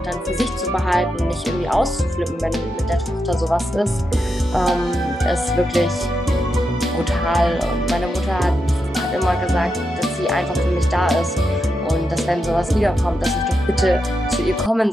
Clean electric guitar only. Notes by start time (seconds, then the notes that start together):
Already playing: E3 B3 D4 F#4
0.11 G3
0.39 F#4
0.66 G3
0.93 D4
1.19 E4
1.32 F#4
1.46 G3
1.73 D4
1.99 F3
2.26 A3
2.53 G4
2.80 A3
3.06 A2
3.33 E4
3.59 G3
3.86 C#4
4.40 F#3
4.67 B3
4.94 F#3
5.21 B3
5.48 D4
5.75 B3
6.01 F#3
6.55 F#3
6.82 B3
7.08 F#3
7.35 B3
7.62 D4
7.88 A3
8.02 B3
8.15 F#3
8.69 F#3
8.96 A3
9.22 F#3
9.49 A3
10.03 A3
10.30 F#3
10.56 D3
10.83 F#3
11.10 A3
11.37 F#3
11.64 A3
11.91 C#4
12.18 A3
12.44 F#3
12.97 F#3
13.23 B3
13.51 F#3
13.78 B3
14.04 D4
14.30 B3
14.57 F#3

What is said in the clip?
dann für sich zu behalten, nicht irgendwie auszuflippen, wenn mit der Tochter sowas ist, ähm, ist wirklich brutal. Und meine Mutter hat hat immer gesagt, dass sie einfach für mich da ist und dass wenn sowas wiederkommt, dass ich doch bitte zu ihr kommen